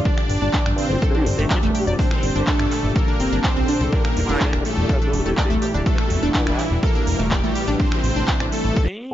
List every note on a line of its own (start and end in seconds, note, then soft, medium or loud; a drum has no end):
0.00 3.89 D3 medium
0.00 3.89 D4 medium
0.05 7.75 A#2 medium
0.05 3.89 G3 medium
0.05 0.68 D4 medium
0.05 0.13 D4 medium
0.05 7.75 G4 medium
0.05 0.68 D5 loud
0.05 kick loud
0.18 finger snap medium
0.29 0.38 G1 medium
0.29 open hi-hat loud
0.42 0.50 G1 medium
0.42 0.49 D4 medium
0.53 0.61 D4 loud
0.53 kick loud
0.53 clap loud
0.66 0.74 G1 medium
0.66 0.73 D4 medium
0.66 finger snap medium
0.78 1.41 C4 medium
0.78 1.41 C5 medium
0.78 open hi-hat loud
0.90 0.98 G1 medium
1.02 1.07 A4 loud
1.02 kick loud
1.15 1.25 D4 medium
1.26 1.34 G1 medium
1.26 open hi-hat loud
1.39 1.46 G1 medium
1.39 1.46 A3 medium
1.50 1.55 D5 loud
1.50 kick loud
1.50 clap loud
1.63 1.70 F1 medium
1.63 1.67 A3 loud
1.75 1.79 G4 medium
1.75 open hi-hat loud
1.87 1.95 F1 medium
1.87 1.94 D5 medium
1.99 2.43 C4 medium
1.99 2.07 D4 medium
1.99 2.43 C5 medium
1.99 kick loud
2.11 finger snap medium
2.23 2.31 G1 medium
2.23 open hi-hat loud
2.35 2.43 G1 medium
2.35 2.43 D4 medium
2.47 2.91 A3 medium
2.47 2.55 D4 loud
2.47 2.91 A4 medium
2.47 kick loud
2.47 clap loud
2.59 2.67 G1 medium
2.59 2.67 D4 medium
2.59 finger snap medium
2.71 clap soft
2.71 open hi-hat loud
2.84 2.91 G1 medium
2.96 3.39 A#3 medium
2.96 3.00 A4 loud
2.96 3.39 A#4 medium
2.96 kick loud
3.08 3.19 D4 medium
3.20 3.28 G1 medium
3.20 3.31 C4 medium
3.20 open hi-hat loud
3.32 3.40 G1 medium
3.32 3.43 D4 medium
3.44 3.88 C4 medium
3.44 3.52 D4 medium
3.44 3.88 C5 loud
3.44 kick loud
3.44 clap loud
3.57 3.64 C2 medium
3.57 3.64 C4 medium
3.68 3.76 D4 medium
3.68 open hi-hat loud
3.81 3.88 C2 medium
3.81 3.85 A4 medium
3.93 8.88 E3 medium
3.93 8.88 G3 medium
3.93 4.56 A#3 medium
3.93 4.00 D4 medium
3.93 8.88 E4 medium
3.93 4.56 A#4 loud
3.93 kick loud
4.05 finger snap medium
4.17 4.25 E1 medium
4.17 open hi-hat loud
4.29 4.37 E1 medium
4.29 4.36 D4 medium
4.41 4.48 D4 loud
4.41 kick loud
4.41 clap loud
4.53 4.61 E1 medium
4.53 4.60 D4 medium
4.53 finger snap medium
4.65 5.28 A3 medium
4.65 5.28 A4 medium
4.65 open hi-hat loud
4.77 4.85 E1 medium
4.89 4.94 A4 loud
4.89 kick loud
5.02 5.12 D4 medium
5.13 5.21 E1 loud
5.13 open hi-hat loud
5.26 5.33 E1 medium
5.26 5.33 A3 medium
5.37 5.42 D5 loud
5.37 kick loud
5.37 clap loud
5.50 5.58 D1 medium
5.50 5.54 A3 loud
5.62 5.66 G4 medium
5.62 open hi-hat loud
5.74 5.82 D1 medium
5.74 5.81 D4 medium
5.86 6.30 A3 medium
5.86 5.94 D4 medium
5.86 6.30 A4 loud
5.86 kick loud
5.98 finger snap medium
6.10 6.18 E1 medium
6.10 open hi-hat loud
6.23 6.30 E1 medium
6.23 6.30 D4 medium
6.34 6.78 E3 medium
6.34 6.42 D4 loud
6.34 6.78 E4 loud
6.34 kick loud
6.34 clap loud
6.47 6.54 E1 medium
6.47 6.54 D4 medium
6.47 finger snap medium
6.58 clap soft
6.58 open hi-hat loud
6.71 6.79 E1 medium
6.83 7.26 A#3 medium
6.83 6.87 A4 loud
6.83 7.27 A#4 medium
6.83 kick loud
6.95 7.06 D4 medium
7.07 7.15 E1 medium
7.07 open hi-hat loud
7.19 7.45 E1 medium
7.19 7.27 A3 medium
7.31 7.75 G3 medium
7.31 7.75 G4 loud
7.31 7.36 D5 loud
7.31 kick loud
7.31 clap loud
7.43 7.51 A#1 medium
7.43 7.48 A3 loud
7.55 7.60 G4 medium
7.55 open hi-hat loud
7.68 7.75 A1 medium
7.68 7.75 D4 medium
7.79 8.88 C3 medium
7.79 8.88 A3 medium
7.79 8.43 C4 medium
7.79 7.87 D4 medium
7.79 8.43 C5 loud
7.79 kick loud
7.92 finger snap medium
8.04 8.12 A1 loud
8.04 open hi-hat loud
8.16 8.24 A1 medium
8.16 8.23 D4 medium
8.28 8.36 D4 loud
8.28 kick loud
8.28 clap loud
8.40 8.48 A1 medium
8.40 8.48 D4 medium
8.40 finger snap medium
8.52 8.88 A3 medium
8.52 8.88 A4 loud
8.52 open hi-hat loud
8.65 8.72 A1 medium
8.76 8.81 A4 loud
8.76 kick loud